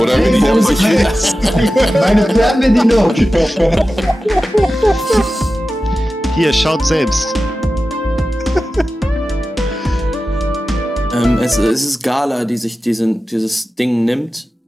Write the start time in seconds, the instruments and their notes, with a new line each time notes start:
Already playing: analog synth pad A3, analog synth lead E5
0.13 analog synth bass F1, analog synth pad C4 F4, synth pluck D4, analog synth lead C5, kick, closed hi-hat
0.27 synth pluck C4
0.41 analog synth bass F1, synth pluck E4, closed hi-hat
0.55 closed hi-hat
0.68 analog synth bass F1, synth pluck D4, analog synth lead A4, snare, closed hi-hat
0.82 synth pluck E4
0.96 analog synth bass F1, analog synth lead A4, kick, closed hi-hat
1.10 analog synth bass F1, closed hi-hat
1.24 synth pluck D4, closed hi-hat
1.38 analog synth bass F1
1.52 analog synth bass F1, closed hi-hat
1.66 closed hi-hat
1.80 analog synth bass G1, synth pluck C4, snare, closed hi-hat
2.07 analog synth bass F1, synth pluck E4, closed hi-hat
2.21 closed hi-hat
2.35 analog synth bass F1, synth pluck D4, closed hi-hat
2.49 synth pluck C4
2.63 analog synth bass F1, synth pluck E4, closed hi-hat
2.77 closed hi-hat
2.91 analog synth bass F1, synth pluck D4, snare, closed hi-hat
3.05 synth pluck E4
3.19 analog synth bass F1, kick, open hi-hat
3.33 analog synth bass F1, closed hi-hat
3.46 synth pluck D4, closed hi-hat
3.60 analog synth bass F1
3.74 analog synth bass F1, kick, closed hi-hat
3.88 closed hi-hat
4.02 analog synth bass G1, synth pluck C4, clap, closed hi-hat
4.30 analog synth bass F1, synth pluck E4, clap, open hi-hat
4.44 clap, closed hi-hat
4.57 analog synth bass A1, analog synth pad A3 C4 E4, synth pluck D4, analog synth lead C5, kick, closed hi-hat, crash
4.71 synth pluck C4
4.85 analog synth bass A1, synth pluck E4, closed hi-hat
4.99 closed hi-hat
5.13 analog synth bass A1, synth pluck D4, snare, closed hi-hat
5.27 synth pluck E4
5.41 analog synth bass A1, kick, closed hi-hat
5.55 analog synth bass A1, closed hi-hat
5.68 synth pluck D4, analog synth lead A4, closed hi-hat
5.82 analog synth bass A1
5.96 analog synth bass A1, closed hi-hat
6.10 closed hi-hat
6.24 analog synth bass B1, synth pluck C4, snare, closed hi-hat
6.52 analog synth bass A1, synth pluck E4, closed hi-hat
6.66 closed hi-hat
6.80 analog synth bass A1, synth pluck D4, analog synth lead C5, closed hi-hat
6.94 synth pluck C4
7.07 analog synth bass A1, synth pluck E4, closed hi-hat
7.21 closed hi-hat
7.35 analog synth bass A1, synth pluck D4, snare, closed hi-hat
7.49 synth pluck E4
7.63 analog synth bass A1, kick, closed hi-hat
7.77 analog synth bass A1, closed hi-hat
7.91 synth pluck D4, analog synth lead C5, closed hi-hat
8.05 analog synth bass A1
8.18 analog synth bass A1, kick, closed hi-hat
8.32 closed hi-hat
8.46 analog synth bass B1, synth pluck C4, snare, closed hi-hat
8.74 analog synth bass A1, synth pluck E4, closed hi-hat
8.88 closed hi-hat
9.02 analog synth bass G1, analog synth pad G3 D4 A4 B4, synth pluck D4, analog synth lead D5, kick, closed hi-hat
9.16 synth pluck C4
9.29 analog synth bass G1, synth pluck E4, closed hi-hat
9.43 closed hi-hat
9.57 analog synth bass G1, synth pluck D4, analog synth lead B4, snare, closed hi-hat
9.71 synth pluck E4
9.85 analog synth bass G1, kick, closed hi-hat
9.99 analog synth bass G1, closed hi-hat
10.13 synth pluck D4, analog synth lead D5, closed hi-hat
10.27 analog synth bass G1
10.41 analog synth bass G1, closed hi-hat
10.54 closed hi-hat
10.68 analog synth bass A1, synth pluck C4, analog synth lead D5, snare, closed hi-hat
10.96 analog synth bass G1, synth pluck D4, closed hi-hat
11.10 closed hi-hat
11.24 analog synth bass G1, synth pluck D4, analog synth lead E5, closed hi-hat
11.38 synth pluck C4
11.52 analog synth bass G1, synth pluck E4, analog synth lead D5, closed hi-hat
11.66 closed hi-hat